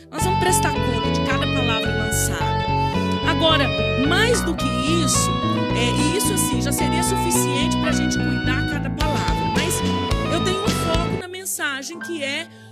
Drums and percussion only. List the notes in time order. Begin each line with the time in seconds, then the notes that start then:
9.00 kick, open hi-hat
9.15 snare
9.28 kick
9.56 snare, open hi-hat
9.84 snare
10.11 kick, open hi-hat
10.67 snare, open hi-hat
10.94 kick